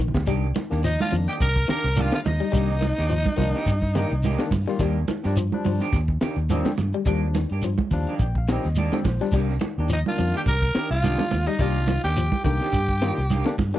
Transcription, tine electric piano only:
0.15 0.20 G3 medium
0.15 0.20 A#3 medium
0.70 0.80 D#3 medium
0.70 0.80 A#3 medium
0.70 0.81 D4 medium
1.00 1.35 D#3 medium
1.00 1.35 A#3 medium
1.00 1.36 D4 medium
1.96 2.18 D#3 medium
1.96 2.18 A#3 medium
1.96 2.18 D4 medium
2.54 2.84 D#3 medium
2.54 2.85 A#3 medium
2.54 2.85 D#4 medium
3.36 3.59 D#3 medium
3.36 3.59 A#3 medium
3.36 3.60 D4 loud
3.96 4.12 D#3 medium
3.96 4.13 A#3 medium
3.96 4.13 D#4 loud
4.40 4.49 D#3 medium
4.40 4.49 A#3 medium
4.40 4.49 D4 loud
4.67 4.80 D#3 loud
4.67 4.81 A#3 medium
4.67 4.81 F4 loud
5.25 5.34 F3 medium
5.25 5.35 G3 medium
5.25 5.35 D4 loud
5.53 5.87 F3 medium
5.53 5.88 G3 medium
5.53 5.88 D4 loud
6.50 6.71 F3 loud
6.50 6.72 G3 medium
6.50 6.72 C4 loud
7.08 7.38 F3 medium
7.08 7.38 G3 medium
7.08 7.38 D4 medium
7.92 8.13 F3 medium
7.92 8.14 G3 medium
7.92 8.14 D4 loud
7.92 8.19 F5 medium
8.22 8.36 G5 medium
8.38 8.49 F5 medium
8.51 8.66 F3 medium
8.51 8.67 G3 medium
8.51 8.67 C4 loud
8.51 8.77 D#5 medium
8.78 9.04 D5 medium
8.93 9.02 F3 medium
8.93 9.03 G3 medium
8.93 9.02 C4 loud
9.06 9.32 C5 medium
9.20 9.33 F3 medium
9.20 9.34 G3 medium
9.20 9.34 D4 loud
9.79 9.87 D#3 medium
9.79 9.88 A#3 medium
9.79 9.88 D4 medium
10.07 10.41 D#3 medium
10.07 10.42 A#3 medium
10.07 10.41 D4 medium
11.04 11.25 D#3 medium
11.04 11.25 A#3 medium
11.04 11.26 D4 medium
11.60 11.90 D#3 medium
11.60 11.91 A#3 medium
11.60 11.91 D4 medium
12.44 12.66 D#3 medium
12.44 12.66 A#3 medium
12.44 12.66 D#4 medium
13.02 13.18 D#3 medium
13.02 13.19 A#3 medium
13.02 13.19 F4 medium
13.45 13.54 D#3 medium
13.45 13.55 A#3 medium
13.45 13.55 D4 loud
13.74 13.78 D#3 medium
13.74 13.78 A#3 medium

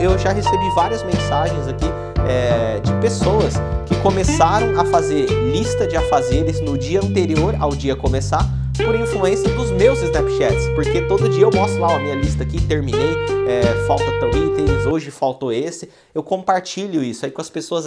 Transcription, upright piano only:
0.09 0.35 F4 medium
0.09 0.35 A4 medium
0.09 0.35 B4 medium
0.09 0.36 D5 medium
0.43 0.69 F4 soft
0.43 0.70 A4 soft
0.43 0.70 B4 soft
0.43 0.70 D5 soft
0.78 1.04 F4 soft
0.78 1.04 A4 soft
0.78 1.05 B4 soft
0.78 1.05 D5 soft
1.12 1.38 F4 soft
1.12 1.39 A4 soft
1.12 1.39 B4 soft
1.12 1.40 D5 medium
1.48 1.74 F4 soft
1.48 1.74 A4 soft
1.48 1.74 B4 soft
1.48 1.74 D5 soft
1.81 2.08 F4 medium
1.81 2.08 A4 soft
1.81 2.08 B4 medium
1.81 2.08 D5 medium
2.17 2.43 F4 medium
2.17 2.43 A4 medium
2.17 2.44 B4 soft
2.17 2.43 D5 medium
2.50 2.77 F4 medium
2.50 2.77 A4 soft
2.50 2.77 B4 soft
2.50 2.77 D5 medium
2.86 3.12 F4 medium
2.86 3.12 A4 medium
2.86 3.12 B4 medium
2.86 3.13 D5 medium
3.20 3.46 F4 medium
3.20 3.47 A4 soft
3.20 3.47 B4 medium
3.20 3.47 D5 medium
3.53 3.80 F4 medium
3.53 3.81 A4 medium
3.53 3.81 B4 soft
3.53 3.81 D5 medium
3.90 4.16 F4 medium
3.90 4.16 A4 soft
3.90 4.17 B4 soft
3.90 4.17 D5 medium

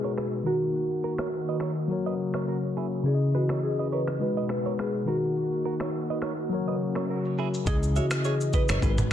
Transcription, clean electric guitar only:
0.04 0.12 A#4 medium
0.04 0.11 C#5 medium
0.17 0.27 G#4 medium
0.17 0.26 B4 medium
0.46 0.55 F#4 medium
0.46 0.55 A#4 medium
1.04 1.13 F#4 medium
1.04 1.13 A#4 medium
1.20 1.27 A#4 medium
1.20 1.27 C#5 medium
1.49 1.56 B4 medium
1.49 1.56 D#5 medium
1.62 1.71 A#4 medium
1.62 1.70 C#5 medium
2.06 2.14 B4 medium
2.06 2.13 D#5 medium
2.35 2.43 A#4 medium
2.35 2.42 C#5 medium
2.48 2.57 F#4 medium
2.48 2.57 A#4 medium
2.77 2.86 E4 medium
2.77 2.86 G#4 medium
3.35 3.44 G#4 medium
3.35 3.43 B4 medium
3.50 3.58 A#4 medium
3.50 3.58 C#5 medium
3.79 3.87 B4 medium
3.79 3.86 D#5 medium
3.92 4.02 A#4 medium
3.92 4.01 C#5 medium
4.37 4.45 B4 medium
4.37 4.44 D#5 medium
4.66 4.74 A#4 medium
4.66 4.73 C#5 medium
4.79 4.88 G#4 medium
4.79 4.88 B4 medium
5.08 5.17 F#4 medium
5.08 5.16 A#4 medium
5.65 5.75 F#4 medium
5.65 5.74 A#4 medium
5.81 5.89 A#4 medium
5.81 5.88 C#5 medium
6.10 6.18 B4 medium
6.10 6.17 D#5 medium
6.23 6.32 A#4 medium
6.23 6.32 C#5 medium
6.68 6.75 B4 medium
6.68 6.75 D#5 medium
6.97 7.04 A#4 medium
6.97 7.04 C#5 medium
7.10 7.19 F#4 medium
7.10 7.18 A#4 medium
7.39 7.48 E4 medium
7.39 7.47 G#4 medium
7.67 7.77 G#4 medium
7.67 7.76 D#5 medium
7.96 8.05 C#5 medium
7.96 8.05 E5 medium
8.25 8.34 G#4 medium
8.25 8.34 C#5 medium
8.54 8.63 B4 medium
8.54 8.63 D#5 medium
8.70 8.77 A#4 medium
8.70 8.77 C#5 medium
8.83 8.92 G#4 medium
8.83 8.91 B4 medium

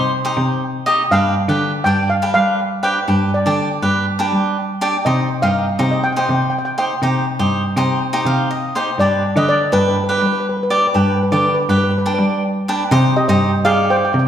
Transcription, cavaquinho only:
0.00 0.11 D#4 medium
0.00 0.11 G4 medium
0.00 0.11 C5 medium
0.25 0.62 D#4 medium
0.25 0.62 G4 medium
0.25 0.62 C5 medium
0.86 1.02 D#4 medium
0.86 1.02 G4 medium
0.86 1.02 D#5 medium
1.12 1.34 D4 medium
1.12 1.34 G4 medium
1.12 1.34 B4 medium
1.49 1.71 D4 medium
1.49 1.71 G4 medium
1.49 1.71 B4 medium
1.86 2.08 D4 medium
1.86 2.08 G4 medium
1.86 2.08 D5 medium
2.22 2.59 D4 medium
2.22 2.59 G4 medium
2.22 2.60 B4 medium
2.83 2.99 D4 medium
2.83 2.99 G4 medium
2.83 2.99 B4 medium
3.08 3.31 D4 medium
3.08 3.30 G4 medium
3.08 3.31 B4 medium
3.46 3.68 D4 medium
3.46 3.68 G4 medium
3.46 3.68 D5 medium
3.82 4.05 D4 medium
3.82 4.05 G4 medium
3.82 4.05 B4 medium
4.19 4.56 D4 medium
4.19 4.56 G4 medium
4.19 4.56 B4 medium
4.81 4.96 D4 medium
4.81 4.96 G4 medium
4.81 4.96 D5 medium
5.06 5.28 D#4 medium
5.06 5.28 G4 medium
5.06 5.28 C5 medium
5.43 5.65 D#4 medium
5.43 5.65 G4 medium
5.43 5.65 D#5 medium
5.79 6.01 D#4 medium
5.79 6.02 G4 medium
5.79 6.01 C5 medium
6.16 6.53 D#4 medium
6.16 6.53 G4 medium
6.16 6.53 C5 medium
6.78 6.93 D#4 medium
6.78 6.93 G4 medium
6.78 6.93 C5 medium
7.03 7.25 D#4 medium
7.03 7.25 G4 medium
7.03 7.25 C5 medium
7.39 7.61 D#4 medium
7.39 7.61 G4 medium
7.39 7.62 C5 medium
7.77 7.99 D#4 medium
7.77 7.99 G4 medium
7.77 7.99 C5 medium
8.13 8.50 D#4 medium
8.13 8.50 G4 medium
8.13 8.50 C5 medium
8.26 8.49 F5 medium
8.51 8.73 D#5 medium
8.75 8.90 D#4 medium
8.75 8.90 G4 medium
8.75 8.98 C5 medium
9.00 9.22 D4 medium
9.00 9.22 G4 soft
9.00 9.22 B4 medium
9.37 9.58 D4 medium
9.37 9.58 G4 medium
9.37 9.58 B4 medium
9.72 9.95 D4 medium
9.72 9.95 G4 medium
9.72 9.95 B4 medium
10.09 10.46 D4 medium
10.09 10.46 G4 medium
10.09 10.46 B4 medium
10.70 10.85 D4 medium
10.70 10.85 G4 medium
10.70 10.86 D5 medium
10.94 11.17 D4 medium
10.94 11.17 G4 soft
10.94 11.17 B4 medium
11.32 11.54 D4 medium
11.32 11.54 G4 medium
11.32 11.54 D5 medium
11.69 11.91 D4 medium
11.69 11.92 G4 medium
11.69 11.91 B4 medium
12.06 12.43 D4 medium
12.06 12.43 G4 medium
12.06 12.42 D5 medium
12.68 12.83 D4 medium
12.68 12.83 G4 medium
12.68 12.83 B4 medium
12.91 13.14 D#4 medium
12.91 13.14 G4 medium
12.91 13.14 C5 medium
13.29 13.51 D#4 medium
13.29 13.51 G4 medium
13.29 13.51 C5 medium
13.65 14.17 D#4 medium
13.65 14.16 G4 medium
13.65 14.16 D5 medium

